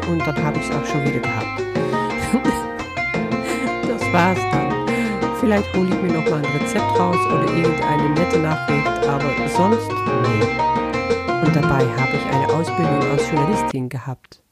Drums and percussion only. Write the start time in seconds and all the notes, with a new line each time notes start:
0.02 high bongo, high conga, maracas
0.20 high conga
0.37 high bongo, low bongo, high conga, maracas
0.54 high bongo, high conga, maracas
0.71 high bongo, high conga, maracas
0.89 high conga, maracas
1.06 high bongo, high conga, maracas
1.23 high conga, maracas
1.40 high bongo, high conga, maracas
1.58 high conga, maracas
1.75 high bongo, low bongo, high conga, maracas
1.93 high conga, maracas
2.10 high bongo, maracas
2.28 high bongo, high conga
2.45 high bongo, high conga, maracas
2.62 high bongo, high conga, maracas
2.79 high bongo, high conga, maracas
2.97 high conga
3.14 high bongo, low bongo, high conga, maracas
3.31 high bongo, high conga, maracas
3.48 high bongo, high conga, maracas
3.66 high conga
3.83 high bongo, high conga, maracas
4.01 high conga, maracas
4.18 high bongo, high conga, maracas
4.35 high conga
4.52 high bongo, low bongo, high conga, maracas
4.70 high conga, maracas
4.87 high bongo, high conga, maracas
5.04 high bongo, high conga, maracas
5.21 high bongo, high conga, maracas
5.39 high bongo, high conga, maracas
5.57 high bongo, high conga, maracas
5.74 high bongo, high conga, maracas
5.91 high bongo, high conga, maracas
6.09 low bongo, high conga, maracas
6.26 cowbell, high conga, maracas
6.43 high conga, maracas
6.61 cowbell, high conga, maracas
6.78 cowbell, high conga, maracas
6.95 cowbell, high conga, maracas
7.12 high conga, maracas
7.30 cowbell, high conga, maracas
7.47 high conga, maracas
7.64 cowbell, high conga, maracas
7.82 high conga, maracas
7.99 cowbell, high conga, maracas
8.16 cowbell, high conga, maracas
8.33 cowbell, high conga, maracas
8.51 high conga, maracas
8.68 cowbell, high conga, maracas
8.85 high conga, maracas
9.02 cowbell, high conga, maracas
9.20 high conga, maracas
9.37 cowbell, high conga, maracas
9.55 cowbell, high conga, maracas
9.72 cowbell, high conga, maracas
9.89 high conga, maracas
10.06 cowbell, high conga, maracas
10.24 maracas
10.41 cowbell, high conga, maracas
10.58 high conga, maracas
10.75 cowbell, high conga, maracas
10.93 cowbell, high conga, maracas
11.10 cowbell, high conga, maracas
11.28 high conga, maracas
11.45 cowbell, low conga, maracas
11.62 low conga, maracas
11.80 cowbell, maracas
11.97 high conga, maracas
12.14 cowbell, high conga, maracas
12.32 cowbell, high conga, maracas
12.49 cowbell, high conga, maracas
12.66 high conga, maracas
12.83 cowbell, high conga, maracas
13.01 maracas
13.18 cowbell, high conga, maracas
13.36 high conga, maracas
13.53 cowbell, high conga, maracas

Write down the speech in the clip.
und dann habe ich es auch schon wieder gehabt. das war's dann. Vielleicht hole ich mir noch mal ein Rezept raus oder irgendeine nette Nachricht, aber sonst nee. Und dabei habe ich eine Ausbildung als Journalistin gehabt.